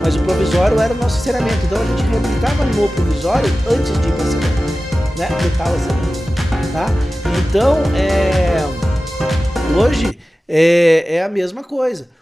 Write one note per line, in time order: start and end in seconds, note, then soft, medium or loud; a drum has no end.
0.00 6.86 C5 medium
0.00 6.86 C6 medium
0.04 0.27 D2 medium
0.04 0.21 D3 medium
0.04 0.21 C4 medium
0.04 0.21 D4 medium
0.04 0.21 F4 medium
0.04 0.21 A4 loud
0.04 kick loud
0.04 closed hi-hat medium
0.04 tambourine soft
0.18 closed hi-hat medium
0.18 high conga medium
0.28 0.64 D2 loud
0.28 0.45 D3 medium
0.28 0.45 C4 medium
0.28 0.45 D4 medium
0.28 0.45 F4 medium
0.28 0.45 A4 medium
0.28 snare soft
0.28 closed hi-hat medium
0.28 open hi-hat loud
0.28 tambourine loud
0.43 tambourine soft
0.53 kick loud
0.53 snare loud
0.53 clap loud
0.53 closed hi-hat medium
0.66 0.73 D2 loud
0.66 0.75 D3 medium
0.66 0.75 C4 medium
0.66 0.76 D4 medium
0.66 0.75 F4 medium
0.66 0.76 A4 medium
0.66 closed hi-hat soft
0.66 closed hi-hat medium
0.77 closed hi-hat medium
0.77 open hi-hat loud
0.77 tambourine medium
0.77 high conga medium
0.91 tambourine medium
1.02 1.10 C2 medium
1.02 1.13 C3 medium
1.02 1.13 C4 medium
1.02 1.13 D#4 medium
1.02 1.13 G4 medium
1.02 1.13 A#4 medium
1.02 kick loud
1.02 closed hi-hat medium
1.02 tambourine soft
1.15 closed hi-hat medium
1.15 closed hi-hat soft
1.26 closed hi-hat medium
1.26 open hi-hat loud
1.26 tambourine medium
1.40 1.46 C2 medium
1.40 1.49 C3 medium
1.40 1.49 C4 medium
1.40 1.49 D#4 medium
1.40 1.49 G4 medium
1.40 1.49 C5 medium
1.40 closed hi-hat soft
1.40 tambourine medium
1.40 high conga medium
1.50 kick loud
1.50 snare loud
1.50 clap loud
1.50 closed hi-hat medium
1.50 tambourine soft
1.64 closed hi-hat medium
1.75 1.97 A#1 medium
1.75 1.97 A#2 medium
1.75 1.97 C#4 medium
1.75 1.97 F4 medium
1.75 1.97 F#4 medium
1.75 1.97 A#4 medium
1.75 open hi-hat loud
1.75 tambourine medium
1.89 closed hi-hat soft
1.89 tambourine medium
1.99 2.22 A#1 medium
1.99 2.16 A#2 medium
1.99 2.16 C#4 medium
1.99 2.16 F4 medium
1.99 2.16 F#4 medium
1.99 2.16 A#4 loud
1.99 kick loud
1.99 closed hi-hat medium
1.99 tambourine soft
2.13 open hi-hat medium
2.13 high conga medium
2.24 2.59 A#1 loud
2.24 2.41 A#2 medium
2.24 2.41 C#4 medium
2.24 2.41 F4 medium
2.24 2.41 F#4 medium
2.24 2.41 A#4 medium
2.24 closed hi-hat medium
2.24 open hi-hat loud
2.24 tambourine medium
2.37 kick medium
2.37 tambourine medium
2.47 kick loud
2.47 snare loud
2.47 clap loud
2.47 closed hi-hat medium
2.47 tambourine soft
2.62 2.68 A#1 loud
2.62 2.71 A#2 medium
2.62 2.71 C#4 medium
2.62 2.71 F4 medium
2.62 2.71 F#4 medium
2.62 2.71 A#4 medium
2.62 snare soft
2.62 closed hi-hat medium
2.72 closed hi-hat medium
2.72 open hi-hat loud
2.72 tambourine medium
2.72 high conga medium
2.86 closed hi-hat soft
2.86 tambourine medium
2.97 3.05 A#1 loud
2.97 3.08 A#2 medium
2.97 3.08 A#3 medium
2.97 3.08 D4 medium
2.97 3.08 F4 medium
2.97 3.08 A4 medium
2.97 kick loud
2.97 closed hi-hat medium
2.97 tambourine soft
3.10 snare medium
3.10 closed hi-hat medium
3.22 closed hi-hat medium
3.22 open hi-hat loud
3.22 tambourine medium
3.35 3.42 A#1 medium
3.35 3.44 A#2 medium
3.35 3.44 A#3 medium
3.35 3.44 D4 medium
3.35 3.44 F4 medium
3.35 3.44 A#4 medium
3.35 clap soft
3.35 closed hi-hat soft
3.35 tambourine medium
3.35 high conga loud
3.46 kick loud
3.46 snare loud
3.46 clap loud
3.46 closed hi-hat medium
3.46 tambourine soft
3.59 closed hi-hat medium
3.70 3.93 D2 medium
3.70 3.92 D3 medium
3.70 3.92 C4 medium
3.70 3.92 D4 medium
3.70 3.92 F4 medium
3.70 3.92 A4 medium
3.70 kick medium
3.70 closed hi-hat medium
3.70 open hi-hat loud
3.70 tambourine loud
3.83 closed hi-hat soft
3.83 tambourine medium
3.95 4.17 D2 medium
3.95 4.11 D3 medium
3.95 4.11 C4 medium
3.95 4.11 D4 medium
3.95 4.11 F4 medium
3.95 4.11 A4 loud
3.95 kick loud
3.95 closed hi-hat medium
3.95 tambourine soft
4.08 closed hi-hat soft
4.08 high conga medium
4.19 4.54 D2 loud
4.19 4.36 D3 medium
4.19 4.36 C4 medium
4.19 4.36 D4 medium
4.19 4.36 F4 medium
4.19 4.36 A4 medium
4.19 snare soft
4.19 closed hi-hat medium
4.19 open hi-hat loud
4.19 tambourine loud
4.33 tambourine medium
4.43 kick loud
4.43 snare loud
4.43 clap loud
4.43 closed hi-hat medium
4.43 tambourine soft
4.57 4.64 D2 loud
4.57 4.66 D3 medium
4.57 4.66 C4 medium
4.57 4.66 D4 medium
4.57 4.66 F4 medium
4.57 4.66 A4 medium
4.57 closed hi-hat medium
4.57 closed hi-hat soft
4.68 closed hi-hat medium
4.68 open hi-hat loud
4.68 tambourine medium
4.68 high conga loud
4.82 tambourine medium
4.92 5.00 C2 medium
4.92 5.03 C3 medium
4.92 5.03 C4 medium
4.92 5.03 D#4 medium
4.92 5.03 G4 medium
4.92 5.03 A#4 medium
4.92 kick loud
4.92 closed hi-hat medium
4.92 tambourine soft
5.05 closed hi-hat soft
5.05 closed hi-hat medium
5.17 closed hi-hat medium
5.17 open hi-hat loud
5.17 tambourine medium
5.29 5.37 C2 medium
5.29 5.39 C3 medium
5.29 5.39 C4 medium
5.29 5.39 D#4 medium
5.29 5.39 G4 medium
5.29 5.39 C5 medium
5.29 closed hi-hat soft
5.29 tambourine soft
5.29 high conga medium
5.41 kick loud
5.41 snare loud
5.41 clap loud
5.41 closed hi-hat medium
5.41 tambourine soft
5.55 closed hi-hat medium
5.65 5.88 A#1 medium
5.65 5.87 A#2 medium
5.65 5.87 C#4 medium
5.65 5.87 F4 medium
5.65 5.87 F#4 medium
5.65 5.87 A#4 medium
5.65 kick medium
5.65 closed hi-hat medium
5.65 open hi-hat loud
5.65 tambourine medium
5.79 closed hi-hat soft
5.79 tambourine medium
5.90 6.04 A#1 medium
5.90 6.06 A#2 medium
5.90 6.06 C#4 medium
5.90 6.06 F4 medium
5.90 6.06 F#4 medium
5.90 6.06 A#4 loud
5.90 kick loud
5.90 closed hi-hat medium
5.90 tambourine soft
6.02 open hi-hat medium
6.02 high conga medium
6.13 closed hi-hat medium
6.13 open hi-hat loud
6.13 tambourine loud
6.27 kick medium
6.27 tambourine soft
6.38 kick loud
6.38 snare loud
6.38 clap loud
6.38 closed hi-hat medium
6.38 tambourine soft
6.52 6.59 A#1 loud
6.52 6.61 A#2 medium
6.52 6.61 C#4 medium
6.52 6.61 F4 medium
6.52 6.61 F#4 medium
6.52 6.61 G#4 loud
6.52 snare soft
6.52 closed hi-hat soft
6.63 closed hi-hat medium
6.63 open hi-hat loud
6.63 tambourine medium
6.63 high conga loud
6.77 closed hi-hat soft
6.77 tambourine medium
6.87 6.96 A#1 loud
6.87 6.98 A#2 medium
6.87 6.98 A#3 medium
6.87 6.98 D4 medium
6.87 6.98 F4 medium
6.87 6.98 A4 medium
6.87 10.12 C5 medium
6.87 10.12 C6 medium
6.87 kick loud
6.87 closed hi-hat medium
6.87 tambourine soft
7.01 snare medium
7.01 closed hi-hat soft
7.12 closed hi-hat medium
7.12 open hi-hat loud
7.12 tambourine medium
7.25 7.32 A#1 medium
7.25 7.34 A#2 medium
7.25 7.34 A#3 medium
7.25 7.34 D4 medium
7.25 7.34 F4 medium
7.25 7.34 A#4 medium
7.25 clap soft
7.25 closed hi-hat soft
7.25 tambourine medium
7.25 high conga medium
7.36 kick loud
7.36 snare loud
7.36 clap loud
7.36 closed hi-hat medium
7.36 tambourine soft
7.50 closed hi-hat medium
7.60 7.83 D2 medium
7.60 7.82 D3 medium
7.60 7.82 C4 medium
7.60 7.82 D4 medium
7.60 7.82 F4 medium
7.60 7.82 A4 medium
7.60 kick medium
7.60 closed hi-hat medium
7.60 open hi-hat loud
7.60 tambourine loud
7.74 closed hi-hat soft
7.74 tambourine medium
7.85 8.07 D2 loud
7.85 8.02 D3 medium
7.85 8.02 C4 medium
7.85 8.02 D4 medium
7.85 8.02 F4 medium
7.85 8.02 A4 loud
7.85 kick loud
7.85 closed hi-hat medium
7.85 tambourine soft
7.98 closed hi-hat medium
7.98 high conga medium
8.09 8.44 D2 loud
8.09 8.26 D3 medium
8.09 8.26 C4 medium
8.09 8.26 D4 medium
8.09 8.26 F4 medium
8.09 8.26 A4 medium
8.09 snare soft
8.09 closed hi-hat medium
8.09 open hi-hat loud
8.09 tambourine medium
8.22 tambourine medium
8.33 kick loud
8.33 snare loud
8.33 clap loud
8.33 closed hi-hat medium
8.33 tambourine soft
8.47 8.54 D2 loud
8.47 8.56 D3 medium
8.47 8.56 C4 medium
8.47 8.56 D4 medium
8.47 8.56 F4 medium
8.47 8.56 A4 medium
8.47 closed hi-hat soft
8.58 closed hi-hat medium
8.58 open hi-hat loud
8.58 tambourine medium
8.58 high conga medium
8.72 tambourine medium
8.82 8.91 C2 loud
8.82 8.93 C3 medium
8.82 8.93 C4 medium
8.82 8.93 D#4 medium
8.82 8.93 G4 medium
8.82 8.93 A#4 medium
8.82 kick loud
8.82 closed hi-hat medium
8.96 closed hi-hat soft
8.96 closed hi-hat medium
9.06 closed hi-hat medium
9.06 open hi-hat loud
9.06 tambourine medium
9.20 9.27 C2 medium
9.20 9.29 C3 medium
9.20 9.29 C4 medium
9.20 9.29 D#4 medium
9.20 9.29 G4 medium
9.20 9.29 C5 medium
9.20 closed hi-hat soft
9.20 tambourine medium
9.20 high conga medium
9.31 kick loud
9.31 snare loud
9.31 clap loud
9.31 closed hi-hat medium
9.31 tambourine soft
9.45 closed hi-hat medium
9.55 9.78 A#1 loud
9.55 9.77 A#2 medium
9.55 9.77 C#4 medium
9.55 9.77 F4 medium
9.55 9.77 F#4 medium
9.55 9.77 A#4 medium
9.55 open hi-hat loud
9.55 tambourine medium
9.69 closed hi-hat soft
9.69 tambourine soft
9.80 10.02 A#1 loud
9.80 9.97 A#2 medium
9.80 9.97 C#4 medium
9.80 9.97 F4 medium
9.80 9.97 F#4 medium
9.80 9.97 A#4 loud
9.80 kick loud
9.80 closed hi-hat medium
9.80 tambourine soft
9.94 open hi-hat medium
9.94 high conga medium
10.04 10.12 A#1 loud
10.04 10.12 A#2 medium
10.04 10.12 C#4 medium
10.04 10.12 F4 medium
10.04 10.12 F#4 medium
10.04 10.12 A#4 medium
10.04 closed hi-hat medium
10.04 open hi-hat loud
10.04 tambourine medium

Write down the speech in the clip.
Mas o provisório era o nosso enceramento. Então a gente reabilitava no provisório antes de ir para a cerâmica, né? Metalocerâmica, tá? Então, é... hoje é, é a mesma coisa.